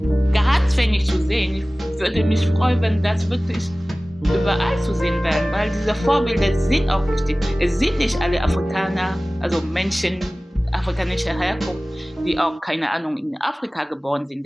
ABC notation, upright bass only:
X:1
M:4/4
L:1/8
Q:"Swing" 1/4=57
K:Bb
V:1 name="Upright bass" clef=bass
C,,4 F,,4 | B,,,4 F,,,4 | E,,3 z B,,,3 z |]